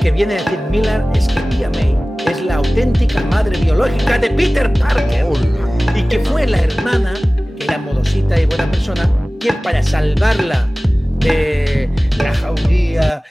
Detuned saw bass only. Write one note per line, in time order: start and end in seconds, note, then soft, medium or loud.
0.69 1.13 F1 medium
1.14 2.04 F1 medium
2.49 3.41 F1 medium
3.40 3.61 D#1 medium
3.62 4.20 G1 medium
4.30 4.99 G1 medium
4.98 6.10 A#1 medium
6.11 6.77 G1 medium
7.91 8.35 G1 medium
8.36 9.25 G1 medium
9.72 10.16 G1 medium
10.17 10.38 A1 medium
10.85 11.42 F1 medium
11.52 12.21 F1 medium
12.20 13.10 A1 medium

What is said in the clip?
que viene a decir Miller es que tía May es la auténtica madre biológica de Peter Parker Hola. y que fue la hermana, que era modosita y buena persona, quien para salvarla de la jauría